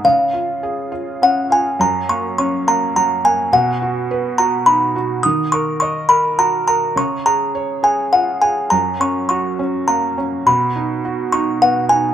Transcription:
<<
  \new Staff \with { instrumentName = "Music box" } { \time 3/4 \key fis \major \tempo 4 = 104 eis''2 fis''8 gis''8 | ais''8 cis'''8 cis'''8 ais''8 ais''8 gis''8 | fis''4. ais''8 b''4 | dis'''8 cis'''8 cis'''8 b''8 ais''8 ais''8 |
cis'''8 ais''4 gis''8 fis''8 gis''8 | ais''8 cis'''8 cis'''4 ais''4 | b''4 r8 cis'''8 fis''8 gis''8 | }
  \new Staff \with { instrumentName = "Felt piano" } { \time 3/4 \key fis \major cis8 eis'8 gis'8 eis'8 cis'8 eis'8 | fis,8 ais8 cis'8 ais8 fis8 ais8 | b,8 fis'8 b'8 fis'8 dis'8 fis'8 | dis8 ais'8 dis''8 ais'8 fis'8 ais'8 |
cis8 gis'8 cis''8 gis'8 eis'8 gis'8 | fis,8 cis'8 fis'8 cis'8 ais8 cis'8 | b,8 dis'8 fis'8 dis'8 b8 dis'8 | }
>>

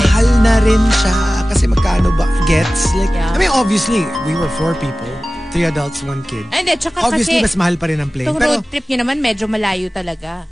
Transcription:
<<
  \new Staff \with { instrumentName = "Synth bell" } { \time 4/4 \key aes \major \tempo 4 = 139 f'''4. ees'''8 f'''8 ees'''8 r4 | des'''4. c'''4 bes''8 r4 | des'''4. c'''8 des'''8 c'''8 r4 | bes''4. f'''8 ees'''8 des'''8 r4 |
f'''4. ees'''8 f'''8 ees'''8 r4 | des'''4. c'''4 bes''8 r4 | }
  \new Staff \with { instrumentName = "Woodwind section" } { \time 4/4 \key aes \major << { <aes c' g'>1 | <ees bes f' aes'>1 | <des aes ees'>1 | <bes des'>1 |
<c' g'>1 | <ees bes f' aes'>1 | } \\ { r1 | des'1 | c'1 | aes1~ |
aes1 | des'1 | } >> }
  \new Staff \with { instrumentName = "808-style bass" } { \clef bass \time 4/4 \key aes \major aes,,2.~ aes,,8 aes,,8 | ees,,8 ees,,4~ ees,,16 bes,16. ees,,16. ees,,4. | r1 | r1 |
r1 | r1 | }
  \new DrumStaff \with { instrumentName = "Drums" } \drummode { \time 4/4 <hh bd>4 hh4 <hc hh>8 hh8 hh8 <hh bd>8 | <hh bd>8 bd8 hh8 hho8 <hc hh>8 <hh bd>8 \tuplet 3/2 { hh16 r16 r16 hh16 hh16 hh16 } | r4 r4 r4 r4 | r4 r4 r4 r4 |
r4 r4 r4 r4 | r4 r4 r4 r4 | }
>>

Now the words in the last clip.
Mahal na rin siya. Kasi magkano ba? Gets? Like, Yeah. I mean, obviously, we were four people. Three adults, one kid. Hindi, tsaka Obviously, kasi mas mahal pa rin ang plane. itong Pero, road trip nyo naman medyo malayo talaga.